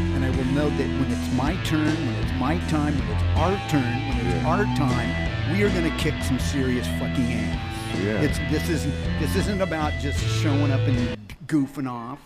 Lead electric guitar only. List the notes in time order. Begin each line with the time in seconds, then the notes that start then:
Already playing: E4
3.37 G5
4.52 A5
4.71 G5
4.89 E5
5.27 D5
5.65 E5
6.39 D5
6.77 E5
7.15 E5
7.52 G5
7.90 E5
8.65 B4
9.03 D5
9.40 E5
10.15 A4
10.53 B4
10.90 B4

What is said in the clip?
And I will know that when it's my turn, when it's my time, when it's our turn, when it's Yeah. our time, we are going to kick some serious fucking ass. Yeah. It's this isn't this isn't about just showing up and goofing off.